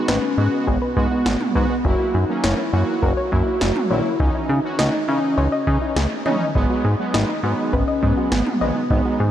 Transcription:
0.00 0.22 G#3 medium
0.00 0.23 B3 medium
0.00 0.22 F#4 medium
0.08 0.19 G#1 loud
0.08 0.69 C#4 medium
0.08 0.21 B4 medium
0.08 snare loud
0.23 0.36 B3 medium
0.38 0.48 G#2 loud
0.38 0.76 G#3 medium
0.38 0.76 B3 medium
0.38 0.51 D#4 medium
0.38 0.76 F#4 medium
0.67 0.78 G#1 loud
0.67 1.55 B3 loud
0.67 0.80 G#4 loud
0.67 kick medium
0.82 0.95 B4 medium
0.96 1.07 G#2 loud
0.96 1.35 G#3 medium
0.96 1.09 B3 medium
0.96 1.35 B3 medium
0.96 1.35 F#4 medium
0.96 kick medium
1.11 1.24 D#4 medium
1.26 1.37 G#1 loud
1.26 1.39 F#4 medium
1.26 snare loud
1.41 mid tom medium
1.55 1.66 G#2 loud
1.55 1.75 G#3 medium
1.55 1.75 B3 medium
1.55 1.87 B3 loud
1.55 1.75 F#4 medium
1.55 1.68 B4 medium
1.55 kick loud
1.70 1.83 B3 medium
1.85 1.95 F#1 loud
1.85 2.14 F#3 medium
1.85 2.14 A#3 medium
1.85 1.98 C#4 medium
1.85 2.14 E4 medium
1.85 2.16 F#4 loud
1.85 kick loud
2.00 2.12 E4 medium
2.14 2.25 F#2 loud
2.14 2.46 D#4 loud
2.14 2.27 F#4 medium
2.29 2.58 F#3 medium
2.29 2.58 A#3 medium
2.29 2.58 C#4 medium
2.44 2.54 F#1 loud
2.44 3.04 E4 loud
2.44 2.56 C#5 medium
2.44 snare loud
2.58 2.71 C#4 medium
2.73 2.84 F#2 medium
2.73 3.12 F#3 medium
2.73 3.12 A#3 medium
2.73 2.86 E4 medium
2.73 3.12 F#4 medium
3.02 3.13 F#1 loud
3.02 3.32 F#4 loud
3.02 3.15 A#4 loud
3.02 kick medium
3.17 3.30 C#5 medium
3.32 3.43 F#2 loud
3.32 3.70 F#3 medium
3.32 3.70 A#3 medium
3.32 3.45 C#4 medium
3.32 3.70 E4 medium
3.32 3.93 F#4 loud
3.32 kick medium
3.47 3.59 E4 medium
3.61 3.72 F#1 medium
3.61 3.74 F#4 medium
3.61 snare loud
3.76 mid tom medium
3.90 4.01 A#1 medium
3.90 4.10 F#3 medium
3.90 4.10 A#3 medium
3.90 4.10 E4 medium
3.90 4.22 E4 loud
3.90 4.03 C#5 medium
4.05 4.18 C#4 medium
4.20 4.31 C#2 loud
4.20 4.49 E3 medium
4.20 4.49 C#4 medium
4.20 4.49 D#4 medium
4.20 4.33 D#4 medium
4.20 4.78 D#4 loud
4.20 kick loud
4.35 4.48 E4 medium
4.49 4.60 C#3 loud
4.49 4.62 G#4 medium
4.64 4.93 E3 medium
4.64 4.93 C#4 medium
4.64 4.93 F#4 medium
4.79 4.90 C#2 loud
4.79 5.10 D#4 medium
4.79 4.92 D#5 medium
4.79 snare loud
4.93 5.06 D#4 medium
5.08 5.19 C#3 loud
5.08 5.47 E3 medium
5.08 5.47 C#4 medium
5.08 5.97 C#4 medium
5.08 5.47 D#4 medium
5.08 5.21 E4 medium
5.38 5.48 C#2 medium
5.38 5.50 C#5 loud
5.52 5.65 D#5 medium
5.67 5.78 C#3 loud
5.67 6.06 E3 medium
5.67 6.06 C#4 medium
5.67 6.06 D#4 medium
5.67 5.80 D#4 medium
5.67 kick medium
5.82 5.95 E4 medium
5.96 6.07 C#2 loud
5.96 6.09 G#4 medium
5.96 snare loud
6.26 6.37 C#3 loud
6.26 6.45 E3 medium
6.26 6.45 C#4 medium
6.26 6.45 D#4 loud
6.26 6.39 D#5 medium
6.26 mid tom loud
6.41 6.53 D#4 medium
6.55 6.66 G#1 loud
6.55 6.84 F#3 medium
6.55 6.84 G#3 medium
6.55 6.84 B3 loud
6.55 6.68 D#4 medium
6.55 kick loud
6.70 6.83 F#4 medium
6.85 6.95 G#2 loud
6.85 6.98 G#4 medium
6.99 7.28 F#3 medium
6.99 7.28 G#3 medium
6.99 7.28 B3 medium
7.14 7.25 G#1 loud
7.14 7.42 D#4 medium
7.14 7.27 D#5 medium
7.14 snare loud
7.29 7.42 D#4 medium
7.43 7.54 G#2 loud
7.43 7.82 F#3 medium
7.43 7.82 G#3 medium
7.43 7.82 B3 medium
7.43 7.75 D#4 medium
7.43 7.56 F#4 medium
7.73 7.84 G#1 loud
7.73 8.33 C#4 loud
7.73 7.86 B4 loud
7.73 kick medium
7.88 8.01 D#5 medium
8.02 8.13 G#2 loud
8.02 8.41 F#3 medium
8.02 8.41 G#3 medium
8.02 8.41 B3 medium
8.02 8.15 D#4 medium
8.02 kick medium
8.17 8.30 F#4 medium
8.32 8.43 G#1 loud
8.32 8.92 B3 medium
8.32 8.45 G#4 medium
8.32 snare loud
8.47 mid tom medium
8.61 8.72 A#1 medium
8.61 8.80 F#3 medium
8.61 8.80 G#3 medium
8.61 8.80 B3 medium
8.61 8.74 D#5 medium
8.76 8.89 D#4 medium
8.90 9.01 G#1 loud
8.90 9.20 F#3 medium
8.90 9.20 G#3 medium
8.90 9.20 B3 medium
8.90 9.04 D#4 medium
8.90 9.31 D#4 loud
8.90 kick loud
9.05 9.18 F#4 medium
9.20 9.31 G#2 medium
9.20 9.31 G#4 medium

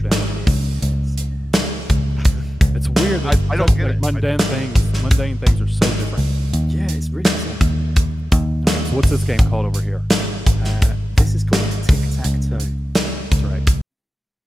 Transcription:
0.00 0.43 G#1 loud
0.11 snare loud
0.11 closed hi-hat medium
0.47 0.80 C#2 medium
0.47 kick medium
0.47 open hi-hat medium
0.82 1.86 C#2 medium
0.82 closed hi-hat medium
1.18 closed hi-hat medium
1.53 snare loud
1.53 closed hi-hat medium
1.90 2.57 C#2 medium
1.90 kick medium
1.90 closed hi-hat medium
2.25 kick medium
2.25 closed hi-hat medium
2.61 3.28 C#2 medium
2.61 kick medium
2.61 closed hi-hat medium
2.96 snare loud
2.96 closed hi-hat medium
3.32 3.66 G1 medium
3.32 kick medium
3.32 closed hi-hat medium
3.68 4.71 G#1 loud
3.68 kick medium
3.68 closed hi-hat medium
4.03 closed hi-hat medium
4.39 snare loud
4.39 closed hi-hat medium
4.75 5.43 G#1 medium
4.75 kick medium
4.75 closed hi-hat medium
4.94 snare soft
5.11 kick loud
5.11 closed hi-hat medium
5.46 6.14 G#1 loud
5.46 kick medium
5.46 closed hi-hat medium
5.82 snare loud
5.82 closed hi-hat medium
6.00 closed hi-hat soft
6.18 6.51 C#2 medium
6.18 open hi-hat medium
6.53 7.57 D#2 loud
6.53 closed hi-hat medium
6.89 closed hi-hat medium
7.25 snare loud
7.25 closed hi-hat medium
7.61 8.28 D#2 medium
7.61 kick medium
7.61 closed hi-hat medium
7.96 kick medium
7.96 closed hi-hat medium
8.32 8.99 D#2 medium
8.32 kick medium
8.32 closed hi-hat medium
8.67 snare loud
8.67 closed hi-hat medium
8.85 closed hi-hat soft
9.03 9.37 G1 medium
9.03 kick medium
9.03 open hi-hat medium
9.39 10.42 G#1 loud
9.39 kick medium
9.39 closed hi-hat medium
9.74 closed hi-hat medium
10.10 snare loud
10.10 closed hi-hat medium
10.46 11.14 G#1 medium
10.46 kick medium
10.46 closed hi-hat medium
10.64 snare soft
10.82 kick loud
10.82 closed hi-hat medium
11.18 11.85 G#1 loud
11.18 kick loud
11.18 closed hi-hat medium
11.53 snare loud
11.53 closed hi-hat medium
11.71 closed hi-hat soft
11.89 12.22 C#2 loud
11.89 kick loud
11.89 open hi-hat medium
12.24 13.28 C#2 loud
12.24 closed hi-hat medium
12.60 closed hi-hat medium
12.95 snare loud
12.95 closed hi-hat medium
13.31 13.81 C#2 medium
13.31 kick medium
13.31 closed hi-hat medium
13.67 kick medium
13.67 closed hi-hat medium

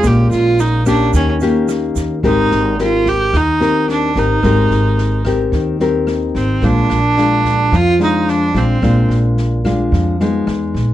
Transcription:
0.00 0.29 A#1 medium
0.00 1.10 A#2 medium
0.00 0.81 G#3 medium
0.00 0.81 C#4 medium
0.00 0.82 F4 medium
0.00 kick medium
0.00 cross-stick medium
0.00 snare soft
0.00 shaker medium
0.07 0.31 G4 medium
0.31 1.09 A#1 medium
0.31 0.62 F4 medium
0.31 snare soft
0.31 shaker soft
0.59 0.87 D#4 medium
0.59 snare soft
0.59 shaker medium
0.86 1.37 A#3 medium
0.86 1.37 C#4 medium
0.86 1.12 D4 medium
0.86 1.37 G4 medium
0.86 kick soft
0.86 cross-stick medium
0.86 snare soft
0.86 shaker medium
1.13 1.92 D#2 medium
1.13 2.21 D#3 medium
1.13 1.31 C#4 medium
1.13 kick medium
1.13 snare soft
1.13 shaker medium
1.40 2.19 A#3 medium
1.40 2.19 C#4 medium
1.40 2.20 G4 medium
1.40 snare soft
1.40 shaker soft
1.68 cross-stick medium
1.68 snare soft
1.68 shaker soft
1.95 2.21 D#2 medium
1.95 kick soft
1.95 snare soft
1.95 shaker medium
2.23 2.49 G#1 medium
2.23 3.30 G#3 soft
2.23 2.74 C4 soft
2.23 2.76 D#4 medium
2.23 2.74 G4 soft
2.23 2.74 A#4 medium
2.23 kick medium
2.23 snare soft
2.51 3.29 G#1 medium
2.51 cross-stick soft
2.51 snare soft
2.78 3.33 C4 soft
2.78 3.10 F4 medium
2.78 3.34 G4 soft
2.78 3.34 A#4 medium
2.78 snare soft
3.06 3.38 G4 loud
3.06 kick soft
3.06 snare soft
3.33 4.11 D#2 medium
3.33 4.40 D#3 soft
3.33 3.90 D#4 medium
3.33 kick soft
3.33 cross-stick medium
3.33 snare soft
3.61 4.11 C4 soft
3.61 4.11 G4 soft
3.61 4.11 A#4 medium
3.61 snare soft
3.88 4.20 D4 medium
3.88 snare soft
4.15 4.41 G#1 medium
4.15 4.39 C4 soft
4.15 5.27 D#4 medium
4.15 4.39 G4 soft
4.15 4.39 A#4 medium
4.15 kick soft
4.15 snare soft
4.43 4.68 G#1 medium
4.43 5.50 G#3 soft
4.43 5.21 C4 soft
4.43 5.21 G4 medium
4.43 5.21 A#4 medium
4.43 kick medium
4.43 cross-stick soft
4.43 snare soft
4.70 5.49 G#1 medium
4.70 snare soft
4.98 snare soft
5.25 5.76 C4 medium
5.25 5.76 G4 medium
5.25 5.76 A#4 medium
5.25 kick soft
5.25 cross-stick medium
5.25 snare soft
5.52 6.31 D#2 medium
5.52 6.60 D#3 soft
5.52 kick soft
5.52 snare soft
5.80 6.58 C4 medium
5.80 6.59 G4 medium
5.80 6.59 A#4 medium
5.80 snare soft
6.07 cross-stick soft
6.07 snare soft
6.35 6.60 G#1 medium
6.35 6.65 C4 medium
6.35 kick soft
6.35 snare soft
6.62 6.88 A#1 medium
6.62 7.69 A#2 soft
6.62 6.98 G#3 medium
6.62 6.98 D4 medium
6.62 7.77 D4 medium
6.62 6.98 F4 medium
6.62 kick medium
6.62 snare soft
6.90 7.68 A#1 medium
6.90 cross-stick medium
6.90 snare soft
7.17 7.72 G#3 soft
7.17 7.72 D4 soft
7.17 7.72 F4 medium
7.17 snare soft
7.44 kick soft
7.44 snare soft
7.72 8.51 F2 medium
7.72 8.79 F3 soft
7.72 8.01 F4 loud
7.72 kick soft
7.72 cross-stick soft
7.72 snare soft
7.99 8.50 G#3 soft
7.99 8.50 D4 soft
7.99 8.30 D#4 medium
7.99 8.50 F4 medium
7.99 snare soft
8.28 8.59 D4 medium
8.28 snare soft
8.54 8.80 A#1 medium
8.54 8.78 G#3 soft
8.54 9.11 C4 medium
8.54 8.78 D4 medium
8.54 8.78 F4 medium
8.54 kick soft
8.54 snare soft
8.82 9.08 A#1 medium
8.82 9.89 A#2 soft
8.82 9.60 G#3 soft
8.82 9.60 D4 soft
8.82 9.61 F4 medium
8.82 kick medium
8.82 cross-stick medium
8.82 snare soft
9.09 9.87 A#1 medium
9.09 snare soft
9.37 snare soft
9.64 10.15 G#3 soft
9.64 10.16 D4 medium
9.64 10.15 F4 medium
9.64 kick soft
9.64 cross-stick medium
9.64 snare soft
9.92 10.43 F2 medium
9.92 10.44 F3 soft
9.92 kick medium
9.92 snare soft
10.20 10.93 G#3 medium
10.20 10.93 B3 soft
10.20 10.93 D#4 medium
10.20 snare soft
10.47 10.72 E2 medium
10.47 cross-stick soft
10.47 snare soft
10.74 10.93 A#1 medium
10.74 kick soft
10.74 snare soft

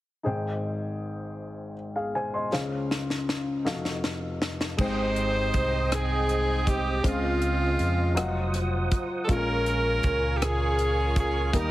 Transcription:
0.23 2.48 G#1 soft
0.23 2.48 G#2 soft
0.23 2.47 D#4 soft
0.23 1.73 G#4 soft
0.23 1.74 C5 soft
0.23 1.74 G5 soft
1.96 2.14 G#4 soft
1.96 2.14 F5 soft
2.15 2.33 C5 soft
2.15 2.33 G#5 medium
2.34 2.70 D#5 soft
2.34 2.69 C6 soft
2.52 3.61 C#2 medium
2.52 3.62 C#3 soft
2.52 3.65 C#4 soft
2.52 3.65 G#4 soft
2.52 3.66 C5 medium
2.52 3.65 F5 medium
2.52 snare soft
2.91 snare soft
3.10 snare soft
3.29 snare soft
3.64 4.74 F1 soft
3.64 4.74 F2 soft
3.64 4.77 D#4 soft
3.64 4.78 F#4 soft
3.64 4.78 A4 soft
3.64 4.79 F5 medium
3.64 snare medium
3.85 snare medium
4.04 snare medium
4.42 snare medium
4.61 snare medium
4.77 5.50 G#1 medium
4.77 5.88 G#2 soft
4.77 6.99 G#3 medium
4.77 8.13 C4 soft
4.77 7.00 D#4 soft
4.77 5.97 C5 medium
4.77 7.01 C5 medium
4.77 8.13 D#5 soft
4.77 7.02 G5 soft
4.77 7.01 G5 soft
4.77 7.02 D#6 medium
4.77 kick medium
4.77 crash medium
4.82 5.89 D#4 medium
4.82 5.89 G4 medium
4.82 5.89 C5 medium
5.16 closed hi-hat soft
5.53 7.00 C2 medium
5.53 kick medium
5.53 closed hi-hat soft
5.92 7.02 C4 medium
5.92 7.01 D#4 medium
5.92 6.67 G#4 medium
5.92 6.71 G#4 medium
5.92 cross-stick medium
5.92 closed hi-hat medium
6.29 closed hi-hat soft
6.66 7.04 G4 medium
6.66 7.05 G4 medium
6.66 kick medium
6.66 closed hi-hat soft
7.03 7.75 C#2 medium
7.03 8.12 C#3 medium
7.03 8.16 G#3 soft
7.03 8.52 G#3 medium
7.03 8.16 C4 soft
7.03 8.52 C4 soft
7.03 8.14 F4 soft
7.03 8.54 F4 medium
7.03 8.17 C5 medium
7.03 8.16 F5 soft
7.03 kick medium
7.03 closed hi-hat medium
7.08 8.52 F4 medium
7.41 closed hi-hat soft
7.79 8.14 F2 medium
7.79 closed hi-hat soft
8.15 8.87 F1 medium
8.15 9.28 F#3 medium
8.15 9.28 F4 medium
8.15 11.50 F4 soft
8.15 9.28 C5 soft
8.15 9.29 D#5 medium
8.15 9.29 F#5 medium
8.15 9.28 F#5 soft
8.15 9.28 D#6 medium
8.15 cross-stick medium
8.15 closed hi-hat medium
8.54 cross-stick soft
8.54 closed hi-hat soft
8.91 kick medium
8.91 closed hi-hat soft
9.24 11.49 G#3 soft
9.24 11.49 C#4 soft
9.24 9.34 A4 medium
9.29 10.00 A#1 medium
9.29 10.37 A#2 soft
9.29 10.38 C#4 medium
9.29 11.50 F4 soft
9.29 10.38 F4 medium
9.29 9.36 A4 soft
9.29 11.52 A#4 medium
9.29 10.39 A#4 medium
9.29 10.38 A#4 medium
9.29 11.52 G#5 soft
9.29 11.52 C#6 medium
9.29 kick medium
9.29 closed hi-hat medium
9.37 11.53 A#4 medium
9.66 cross-stick soft
9.66 closed hi-hat soft
10.03 11.50 C#2 medium
10.03 kick medium
10.03 closed hi-hat soft
10.37 10.45 G4 medium
10.42 11.51 C#4 medium
10.42 11.51 F4 medium
10.42 11.13 G#4 medium
10.42 11.18 G#4 medium
10.42 cross-stick medium
10.42 closed hi-hat medium
10.78 closed hi-hat soft
11.16 11.52 G#4 medium
11.16 11.59 G#4 medium
11.16 kick medium
11.16 closed hi-hat soft
11.53 11.71 D#2 medium
11.53 11.71 D#3 soft
11.53 11.71 G3 soft
11.53 11.71 A#3 soft
11.53 11.71 D#4 soft
11.53 11.71 D#4 medium
11.53 11.71 G4 medium
11.53 11.71 A#4 medium
11.53 11.71 D#5 soft
11.53 11.71 G5 soft
11.53 11.71 D#6 medium
11.53 kick medium
11.53 closed hi-hat medium
11.57 11.71 A#4 medium

